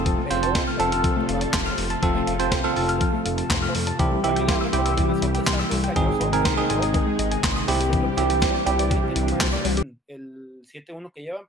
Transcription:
Already playing: analog synth bass F1, string machine C3 F3 A3 F4 A4, tine electric piano C4 F4 A4
0.06 synth pluck F3, kick, closed hi-hat
0.18 synth pluck A3
0.30 analog synth bass F1, tine electric piano C4 F4 C5, synth pluck F5, closed hi-hat
0.43 synth pluck A5, closed hi-hat
0.55 synth pluck C6, kick, snare, closed hi-hat
0.67 synth pluck F6
0.80 analog synth bass F1, tine electric piano C4 F4 A4, synth pluck A5, closed hi-hat
0.92 synth pluck F6, closed hi-hat
1.04 synth pluck F3, kick, closed hi-hat
1.17 synth pluck A3
1.29 analog synth bass F1, synth pluck F5, closed hi-hat
1.41 synth pluck A5, closed hi-hat
1.53 analog synth bass F1, synth pluck C6, kick, snare, clap, closed hi-hat
1.66 synth pluck F6
1.78 analog synth bass F1, synth pluck A3, open hi-hat
1.90 synth pluck A5, closed hi-hat
2.03 analog synth bass F1, synth pluck F3, tine electric piano C4 F4 A4, kick, closed hi-hat
2.15 synth pluck A3
2.27 analog synth bass F1, synth pluck F5, closed hi-hat
2.39 tine electric piano C4 F4 C5, synth pluck A5, closed hi-hat
2.52 synth pluck C6, kick, snare, closed hi-hat
2.64 tine electric piano C4 F4 A4, synth pluck F6
2.76 analog synth bass F1, synth pluck A5, open hi-hat
2.89 synth pluck F6, closed hi-hat
3.01 synth pluck F3, kick, closed hi-hat
3.13 synth pluck A3
3.26 analog synth bass F1, synth pluck F5, closed hi-hat
3.38 synth pluck A5, closed hi-hat
3.50 analog synth bass F1, synth pluck C6, kick, snare, clap, closed hi-hat
3.62 synth pluck F6
3.75 analog synth bass F1, synth pluck A3, open hi-hat
3.87 synth pluck A5, closed hi-hat
3.99 analog synth bass C2, synth pluck E3, string machine E3 G3 E4 G4, tine electric piano C4 E4 G4, kick, closed hi-hat
4.12 synth pluck G3
4.24 analog synth bass C2, tine electric piano C4 E4 G4, synth pluck E5, closed hi-hat
4.36 synth pluck G5, closed hi-hat
4.48 synth pluck C6, kick, snare, closed hi-hat
4.61 synth pluck E6
4.73 analog synth bass C2, tine electric piano C4 E4 G4, synth pluck G5, closed hi-hat
4.85 synth pluck E6, closed hi-hat
4.97 synth pluck E3, kick, closed hi-hat
5.10 synth pluck G3
5.22 analog synth bass C2, synth pluck E5, closed hi-hat
5.35 synth pluck G5, closed hi-hat
5.47 analog synth bass C2, synth pluck C6, kick, snare, clap, closed hi-hat
5.59 synth pluck E6
5.71 analog synth bass C2, synth pluck G3, open hi-hat
5.84 synth pluck G5, closed hi-hat
5.96 analog synth bass G#1, string machine C3 D#3 G#3 D#4 G#4, synth pluck D#3, tine electric piano C4 D#4 G#4, kick, closed hi-hat
6.08 synth pluck G#3
6.21 analog synth bass G#1, synth pluck D#5, closed hi-hat
6.33 tine electric piano C4 D#4 A#4, synth pluck G#5, closed hi-hat
6.45 synth pluck C6, kick, snare, closed hi-hat
6.58 tine electric piano C4 D#4 G#4, synth pluck D#6
6.70 analog synth bass G#1, synth pluck G#5, closed hi-hat
6.82 synth pluck D#6, closed hi-hat
6.94 synth pluck D#3, kick, closed hi-hat
7.07 synth pluck G#3
7.19 analog synth bass G#1, synth pluck D#5, closed hi-hat
7.31 synth pluck G#5, closed hi-hat
7.43 analog synth bass G#1, synth pluck C6, kick, snare, clap, closed hi-hat
7.56 synth pluck D#6
7.68 analog synth bass C2, string machine E3 G3 D4 G4, synth pluck G3, tine electric piano C4 E4 G4, open hi-hat
7.80 synth pluck G4, closed hi-hat
7.93 synth pluck E3, kick, closed hi-hat
8.05 synth pluck G3
8.17 analog synth bass C2, tine electric piano C4 E4 G4, synth pluck E4, closed hi-hat
8.30 synth pluck G4, closed hi-hat
8.42 synth pluck C5, kick, snare, closed hi-hat
8.54 synth pluck D5
8.67 analog synth bass C2, tine electric piano C4 E4 G4, synth pluck G4, closed hi-hat
8.79 synth pluck D5, closed hi-hat
8.91 synth pluck E3, kick, closed hi-hat
9.04 synth pluck G3
9.16 analog synth bass C2, synth pluck E4, closed hi-hat
9.28 synth pluck G4, closed hi-hat
9.40 analog synth bass C2, synth pluck C5, kick, snare, clap, closed hi-hat
9.53 synth pluck D5
9.65 analog synth bass C2, synth pluck G3, string machine A5, open hi-hat
9.77 synth pluck G4, closed hi-hat

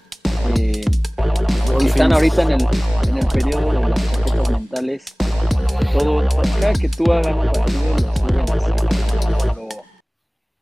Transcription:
0.12 closed hi-hat
0.25 wobble bass A1, snare
0.56 kick, tambourine
0.74 closed hi-hat
0.83 closed hi-hat
0.87 kick
0.93 closed hi-hat
1.05 cross-stick, closed hi-hat
1.18 wobble bass A1
1.36 closed hi-hat
1.49 snare
1.67 closed hi-hat
1.80 wobble bass A1, cross-stick, tambourine
1.97 closed hi-hat
2.10 wobble bass A1, kick
2.20 closed hi-hat
2.59 wobble bass A1, closed hi-hat
2.73 snare
3.03 kick, tambourine
3.21 kick, closed hi-hat
3.30 closed hi-hat
3.34 kick
3.40 closed hi-hat
3.52 wobble bass A1, closed hi-hat
3.65 wobble bass A1
3.83 cross-stick
3.96 snare
4.14 cross-stick, closed hi-hat
4.27 tambourine
4.45 closed hi-hat
4.76 cross-stick, closed hi-hat
5.07 closed hi-hat
5.20 wobble bass A1, snare
5.51 wobble bass C2, kick, tambourine
5.69 closed hi-hat
5.82 kick
6.00 cross-stick, closed hi-hat
6.31 closed hi-hat
6.44 wobble bass A1, snare
6.62 closed hi-hat
6.75 kick, cross-stick, tambourine
6.93 closed hi-hat
7.05 wobble bass A1, kick
7.24 closed hi-hat
7.54 wobble bass A1, closed hi-hat
7.68 snare
7.98 kick, tambourine
8.16 kick, closed hi-hat
8.29 kick
8.47 wobble bass A1, closed hi-hat
8.60 wobble bass A1
8.78 cross-stick, closed hi-hat
8.91 snare
9.09 cross-stick, closed hi-hat
9.22 tambourine
9.40 closed hi-hat
9.71 cross-stick, closed hi-hat

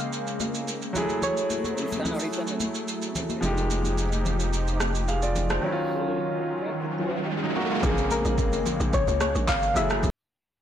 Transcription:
Already playing: grand piano C#3 A#3 C4 G#4, analog synth pad C#3 G#3 A#3, synth pluck F5
0.13 shaker
0.27 shaker
0.40 high conga, shaker
0.55 shaker
0.68 shaker
0.82 shaker
0.93 grand piano F#3 G#3 E4, analog synth pad F#3 A3 E4, low conga, shaker
0.98 grand piano A3 G#4
1.09 high conga, shaker
1.22 synth pluck C#5, low conga, shaker
1.37 shaker
1.50 high conga, shaker
1.64 high conga, shaker
1.78 shaker
1.92 high conga, shaker
2.05 low conga, shaker
2.20 shaker
2.33 shaker
2.47 shaker
2.60 high conga, shaker
2.75 shaker
2.88 shaker
3.02 shaker
3.15 low conga, shaker
3.29 high conga, shaker
3.41 analog synth bass F1, grand piano F3 G#3 D#4, analog synth pad F3 D#4 G4, low conga, shaker
3.46 grand piano G4
3.57 shaker
3.70 high conga, shaker
3.84 high conga, shaker
3.98 shaker
4.12 high conga, shaker
4.25 low conga, shaker
4.40 shaker
4.53 shaker
4.67 shaker
4.80 cross-stick, high conga, shaker
4.95 shaker
5.08 grand piano G#4 F5, shaker
5.22 grand piano F4 D5, shaker
5.36 low conga, shaker
5.50 grand piano D#4 C5, cross-stick, high conga, shaker
5.61 grand piano D#3 F#3 C#4, analog synth pad D#3 F#3 C#4 F4, riser
5.66 grand piano E4
5.72 grand piano F4
7.43 grand piano F#3 D#4
7.56 grand piano A#3 F#4
7.70 grand piano G#3 F4
7.81 log drum bass A#1, grand piano C#3 A#3 C4, analog synth pad C#3 G#3 A#3, kick, low conga, shaker
7.86 grand piano G#4
7.98 shaker
8.11 synth pluck A#4, high conga, shaker
8.25 log drum bass A#1, high conga, shaker
8.38 kick, shaker
8.53 log drum bass G#1, high conga, shaker
8.66 low conga, shaker
8.80 log drum bass A#1, shaker
8.93 log drum bass A#1, synth pluck C#5, kick, shaker
9.08 log drum bass C#2, shaker
9.21 synth pluck C#5, cross-stick, high conga, shaker
9.35 log drum bass A#1, shaker
9.48 log drum bass G#1, synth pluck F5, kick, clap, shaker
9.62 shaker
9.74 log drum bass F#1, grand piano F#3 G#3 E4, analog synth pad F#3 A3 E4 G#4, synth pluck E5, low conga, shaker
9.79 grand piano A3 G#4
9.90 cross-stick, high conga, shaker
10.03 log drum bass F#1, kick, low conga, shaker

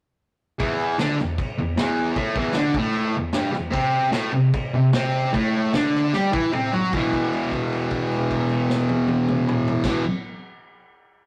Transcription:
0.59 distorted electric guitar E2 E3, kick, crash
0.98 distorted electric guitar D3 D4, snare, crash
1.19 distorted electric guitar E2, snare
1.38 kick, crash
1.58 distorted electric guitar E2
1.77 distorted electric guitar E2 E3, snare, crash
2.16 distorted electric guitar A2 A3, kick, crash
2.36 distorted electric guitar E2 E3, kick
2.53 distorted electric guitar D3 D4, snare, crash
2.74 distorted electric guitar A2 A3, kick
2.93 crash
3.16 distorted electric guitar E2
3.33 distorted electric guitar G2 G3, snare, crash
3.52 distorted electric guitar E2, snare
3.70 distorted electric guitar C3 C4, kick, crash
4.12 distorted electric guitar A2 A3, snare, crash
4.32 distorted electric guitar C3
4.53 kick, crash
4.74 distorted electric guitar C3
4.93 distorted electric guitar C3 C4, snare, crash
5.33 distorted electric guitar A2 A3, kick, crash
5.74 distorted electric guitar D3 D4, snare, crash
5.95 snare
6.13 distorted electric guitar G3 G4, snare
6.32 distorted electric guitar E3 E4, kick
6.53 distorted electric guitar C3 C4, mid tom
6.73 distorted electric guitar F#3 F#4, floor tom
6.93 distorted electric guitar E2 B2, kick, crash
6.98 distorted electric guitar E3
7.13 kick, crash
7.33 crash
7.52 kick, crash
7.72 crash
7.91 kick, crash
8.12 crash
8.31 kick, crash
8.49 crash
8.70 snare
8.89 high tom
9.08 high tom
9.28 mid tom
9.49 mid tom
9.68 floor tom
9.83 distorted electric guitar E2 B2, kick, snare, crash
9.89 distorted electric guitar E3

